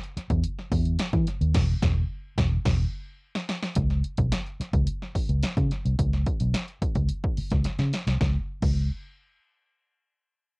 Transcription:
0.04 closed hi-hat
0.17 muted fingered electric bass stroke, snare, closed hi-hat
0.30 fingered electric bass E2, kick, closed hi-hat
0.44 closed hi-hat
0.58 snare
0.72 fingered electric bass E2, kick, open hi-hat
0.85 closed hi-hat
0.99 snare, closed hi-hat
1.13 fingered electric bass E3, kick, closed hi-hat
1.27 snare, closed hi-hat
1.41 fingered electric bass D#2, closed hi-hat
1.54 fingered electric bass E1, kick, snare, crash
1.82 fingered electric bass E1, kick, snare
2.38 fingered electric bass E1, kick, snare
2.65 fingered electric bass E1, kick, snare, crash
3.35 snare
3.49 snare
3.63 snare
3.75 fingered electric bass C#2, kick, closed hi-hat
3.90 snare, closed hi-hat
4.04 closed hi-hat
4.17 fingered electric bass B1, kick, closed hi-hat
4.32 snare, closed hi-hat
4.46 closed hi-hat
4.60 muted fingered electric bass stroke, snare, closed hi-hat
4.73 fingered electric bass C#2, kick, closed hi-hat
4.87 closed hi-hat
5.02 snare
5.15 muted fingered electric bass stroke, kick, open hi-hat
5.29 fingered electric bass C#2, closed hi-hat
5.43 snare, closed hi-hat
5.57 fingered electric bass C#3, kick, closed hi-hat
5.71 snare, closed hi-hat
5.85 fingered electric bass C2, closed hi-hat
5.99 fingered electric bass C#2, kick, closed hi-hat
6.13 snare, closed hi-hat
6.26 kick, closed hi-hat
6.40 fingered electric bass B1, closed hi-hat
6.54 snare, closed hi-hat
6.68 closed hi-hat
6.82 muted fingered electric bass stroke, kick, closed hi-hat
6.95 fingered electric bass C#2, kick, closed hi-hat
7.09 closed hi-hat
7.24 kick
7.37 muted fingered electric bass stroke, open hi-hat
7.50 fingered electric bass C#2, kick, snare, closed hi-hat
7.64 snare, closed hi-hat
7.79 fingered electric bass C#3, snare, closed hi-hat
7.93 snare, closed hi-hat
8.07 fingered electric bass C2, snare, closed hi-hat
8.21 fingered electric bass C#2, kick, snare
8.62 fingered electric bass C#2, kick, crash

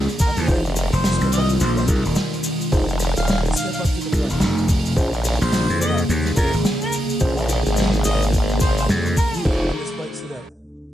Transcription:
Already playing: ambient pad C#3 A#3 G#4
0.09 cross-stick, open hi-hat, shaker
0.19 harmonica A#4, kick, open hi-hat, shaker
0.37 slap bass D#2, open hi-hat, shaker
0.48 wobble bass F1, ambient pad D#3 G#3 F4, tine electric piano D#4 F4 G#4 C5, kick, open hi-hat, shaker
0.64 open hi-hat, shaker
0.76 cross-stick, open hi-hat, shaker
0.93 slap bass F1, harmonica C5, open hi-hat, shaker
1.04 snare, open hi-hat, shaker
1.21 slap bass C2, open hi-hat, shaker
1.32 harmonica D#5, open hi-hat, shaker
1.49 open hi-hat, shaker
1.60 slap bass A#1, harmonica C5, open hi-hat, shaker
1.77 harmonica C5, snare, open hi-hat, shaker
1.85 slap bass C2, tine electric piano D#4 F4 G#4 A#4, kick, snare, open hi-hat, shaker
1.94 snare
2.05 slap bass D#1, open hi-hat, shaker
2.15 snare, open hi-hat, shaker
2.33 open hi-hat, shaker
2.43 open hi-hat, shaker
2.61 open hi-hat, shaker
2.72 wobble bass F1, tine electric piano D#4 F4 G#4 C5, ambient pad D#4, kick, open hi-hat, shaker
2.89 open hi-hat, shaker
2.99 cross-stick, open hi-hat, shaker
3.16 wobble bass D#1, harmonica F5, open hi-hat, shaker
3.19 open hi-hat
3.22 open hi-hat
3.24 open hi-hat
3.26 open hi-hat, shaker
3.29 harmonica F5, snare, open hi-hat
3.45 open hi-hat, shaker
3.56 harmonica F5, open hi-hat, shaker
3.73 harmonica F5, open hi-hat, shaker
3.84 kick, open hi-hat, shaker
4.01 cross-stick, open hi-hat, shaker
4.12 slap bass C2, tine electric piano D#4 F4 G#4 A#4, kick, open hi-hat, shaker
4.29 slap bass D#1, open hi-hat, shaker
4.40 slap bass F1, snare, open hi-hat, shaker
4.57 cross-stick, open hi-hat, shaker
4.68 kick, open hi-hat, shaker
4.85 open hi-hat, shaker
4.96 wobble bass A#1, ambient pad C#3 A#3 G#4, tine electric piano C#4 F4 G#4 C5, kick, open hi-hat, shaker
5.13 open hi-hat, shaker
5.24 cross-stick, open hi-hat, shaker
5.33 cross-stick
5.41 slap bass A#1, harmonica C5, cross-stick, open hi-hat, shaker
5.47 cross-stick
5.53 snare, open hi-hat, shaker
5.69 slap bass F2, shaker
5.81 harmonica D#5, shaker
5.97 open hi-hat, shaker
6.09 slap bass D#2, open hi-hat, shaker
6.25 snare, open hi-hat, shaker
6.37 slap bass F2, tine electric piano C#4 F4 G#4 A#4, harmonica A#4, kick, open hi-hat, shaker
6.53 slap bass G#1, open hi-hat, shaker
6.65 snare, open hi-hat, shaker
6.81 harmonica A#4, open hi-hat, shaker
6.92 open hi-hat, shaker
7.09 open hi-hat, shaker
7.20 wobble bass A#1, tine electric piano C#4 F4 G#4 C5, kick, open hi-hat, shaker
7.38 open hi-hat, shaker
7.49 cross-stick, open hi-hat, shaker
7.66 wobble bass G#1, snare, open hi-hat, shaker
7.68 snare, open hi-hat
7.73 snare, open hi-hat, shaker
7.77 snare, open hi-hat
7.81 snare, open hi-hat
7.85 snare, open hi-hat
7.90 snare, shaker
7.94 open hi-hat
8.04 wobble bass G#1, harmonica D#5, open hi-hat, shaker
8.22 open hi-hat, shaker
8.33 kick, open hi-hat, shaker
8.49 cross-stick, open hi-hat, shaker
8.60 harmonica C5, kick, open hi-hat, shaker
8.78 harmonica C5, open hi-hat, shaker
8.89 slap bass F2, snare, open hi-hat, shaker
9.06 cross-stick, open hi-hat, shaker
9.17 harmonica A#4, kick, open hi-hat, shaker
9.34 open hi-hat, shaker
9.36 open hi-hat
9.41 open hi-hat
9.45 wobble bass F1, tine electric piano D#4 F4 G#4 C5, kick, open hi-hat, crash
9.51 open hi-hat
9.54 open hi-hat

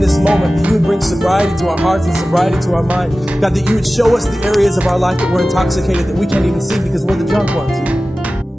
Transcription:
0.07 upright bass D2, nylon-string guitar A#3 D4 G4, cajon bass
0.26 nylon-string guitar D3 F3 A#3 D4 G4, clap
0.35 upright bass D2
0.45 nylon-string guitar A#3 D4 G4, cajon slap
0.57 cajon bass
0.64 muted nylon-string guitar stroke, clap
0.70 cajon bass
0.83 nylon-string guitar A#3 D4 G4, cajon bass
1.01 upright bass A1, nylon-string guitar A2, cajon bass
1.21 upright bass A1, nylon-string guitar A4
1.30 nylon-string guitar G4
1.39 nylon-string guitar G4, cajon slap, clap
1.49 upright bass E2
1.58 nylon-string guitar F4, cajon bass
1.78 upright bass A1, nylon-string guitar E4, clap
1.97 upright bass E2
2.05 nylon-string guitar F4 G4
2.15 nylon-string guitar A#2 G4, cajon slap, clap
2.25 upright bass A1
2.35 nylon-string guitar A2 A4
2.53 upright bass G1, nylon-string guitar G2 D4, cajon bass
2.72 upright bass G1
2.91 cajon slap, clap
3.01 upright bass D2
3.10 nylon-string guitar D4, cajon bass
3.28 upright bass G1, nylon-string guitar D4, clap
3.49 upright bass D2
3.67 cajon slap, clap
3.77 upright bass G1
4.05 upright bass A#1, nylon-string guitar A#2 D3 D4 F4, cajon bass
4.24 upright bass A#1, nylon-string guitar A4
4.35 nylon-string guitar G4
4.43 nylon-string guitar G4, cajon slap, clap
4.52 upright bass F2
4.63 nylon-string guitar F4, cajon bass
4.81 upright bass A#1, nylon-string guitar G4, clap
5.01 upright bass F2, cajon slap
5.11 nylon-string guitar A4
5.19 nylon-string guitar A#4, cajon slap, clap
5.29 upright bass G2
5.38 nylon-string guitar C5
5.58 upright bass C2, nylon-string guitar C3 E3 C4 E4, cajon bass
5.77 upright bass C2
5.95 cajon slap, clap
6.05 upright bass G2
6.15 nylon-string guitar E4, cajon bass
6.32 upright bass C2, nylon-string guitar E4, clap
6.53 upright bass G2, cajon slap
6.71 cajon slap, clap
6.82 upright bass B1
6.91 cajon slap
7.09 upright bass A1, nylon-string guitar A2 C#4, cajon bass
7.28 upright bass A1, nylon-string guitar A4 A#4
7.34 nylon-string guitar A4
7.40 nylon-string guitar G4
7.48 nylon-string guitar G4, cajon slap, clap
7.57 upright bass E2
7.67 nylon-string guitar F4, cajon bass
7.86 upright bass A1, nylon-string guitar E4, clap
8.05 upright bass E2, cajon slap
8.17 nylon-string guitar F4
8.25 nylon-string guitar A#2 G4, cajon slap, clap
8.34 upright bass A1

